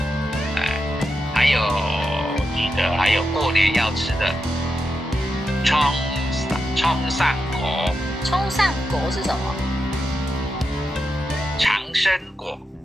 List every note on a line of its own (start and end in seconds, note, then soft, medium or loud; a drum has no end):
0.00 0.25 D2 medium
0.00 0.31 D3 loud
0.00 0.32 A3 loud
0.00 0.35 D4 loud
0.00 0.34 C5 medium
0.32 0.59 D2 medium
0.32 0.99 D3 medium
0.32 1.01 A3 medium
0.32 1.02 D4 medium
0.32 0.64 E5 medium
0.32 crash medium
0.65 0.93 D2 medium
0.65 0.98 E5 medium
0.65 crash medium
1.00 1.27 D2 loud
1.00 1.68 D3 loud
1.00 1.37 A3 medium
1.00 1.34 D4 loud
1.00 1.74 F#5 loud
1.00 snare loud
1.00 crash medium
1.35 1.62 D2 medium
1.35 1.69 A3 medium
1.35 1.70 D4 medium
1.35 crash medium
1.69 2.21 D2 loud
1.69 2.36 D3 medium
1.69 2.36 A3 medium
1.69 2.37 D4 medium
1.69 crash medium
1.74 2.06 E5 loud
2.02 2.38 D5 medium
2.02 crash medium
2.36 2.64 E1 loud
2.36 3.05 E2 loud
2.36 3.06 B2 loud
2.36 3.08 E3 medium
2.36 3.70 G5 loud
2.36 kick loud
2.36 crash medium
2.72 2.99 E1 medium
2.72 crash medium
3.06 3.33 E1 loud
3.06 3.73 E2 medium
3.06 3.74 B2 medium
3.06 3.76 E3 medium
3.06 crash medium
3.41 3.67 E1 loud
3.41 crash medium
3.74 4.01 E1 loud
3.74 4.41 E2 medium
3.74 4.10 B2 medium
3.74 4.08 E3 loud
3.74 snare loud
3.74 crash medium
4.08 4.35 E1 medium
4.08 4.43 B2 medium
4.08 4.45 E3 medium
4.08 kick medium
4.08 crash medium
4.28 snare soft
4.43 4.96 E1 medium
4.43 5.10 E2 medium
4.43 5.10 B2 medium
4.43 5.12 E3 medium
4.43 crash medium
4.78 crash medium
5.11 5.38 C2 loud
5.11 5.80 C3 loud
5.11 5.81 G3 loud
5.11 5.83 C4 loud
5.11 kick loud
5.11 crash medium
5.47 5.73 C2 medium
5.47 5.82 C5 medium
5.47 crash medium
5.81 6.07 C2 medium
5.81 6.48 C3 medium
5.81 6.49 G3 medium
5.81 6.51 C4 medium
5.81 6.15 E5 loud
5.81 crash medium
6.16 6.41 C2 medium
6.16 6.51 E5 loud
6.16 crash medium
6.49 6.76 C2 medium
6.49 7.16 C3 medium
6.49 6.83 G3 loud
6.49 6.82 C4 loud
6.49 7.53 F#5 loud
6.49 snare loud
6.49 crash medium
6.82 7.10 C2 medium
6.82 7.17 G3 medium
6.82 7.19 C4 medium
6.82 crash medium
7.18 7.70 C2 loud
7.18 7.85 C3 medium
7.18 7.85 G3 medium
7.18 7.87 C4 medium
7.18 crash medium
7.52 7.88 E5 medium
7.52 crash medium
7.86 8.12 C2 loud
7.86 8.53 C3 medium
7.86 8.55 G3 medium
7.86 8.57 C4 loud
7.86 9.20 C5 medium
7.86 kick loud
7.86 crash medium
8.22 8.47 C2 medium
8.22 crash medium
8.54 8.82 C2 medium
8.54 9.21 C3 medium
8.54 9.23 G3 medium
8.54 9.24 C4 medium
8.54 crash medium
8.90 9.16 C2 medium
8.90 crash medium
9.23 9.50 C2 loud
9.23 9.91 C3 medium
9.23 9.58 G3 loud
9.23 9.56 C4 loud
9.23 snare loud
9.23 crash medium
9.57 9.84 C2 medium
9.57 9.92 G3 medium
9.57 9.93 C4 medium
9.57 crash medium
9.92 10.44 C#2 loud
9.92 10.59 C3 medium
9.92 10.59 G3 medium
9.92 10.60 C4 medium
9.92 crash medium
10.27 crash medium
10.61 10.87 D2 loud
10.61 11.28 D3 medium
10.61 11.29 A3 loud
10.61 11.30 D4 medium
10.61 kick loud
10.61 crash medium
10.95 11.21 D2 medium
10.95 11.31 C5 medium
10.95 crash medium
11.29 11.55 D2 medium
11.29 11.65 D3 medium
11.29 11.65 A3 medium
11.29 11.65 D4 medium
11.29 11.65 E5 loud
11.29 crash medium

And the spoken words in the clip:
哎，还有记得还有过年要吃的，冲上冲上果，冲上果是什么？长生果，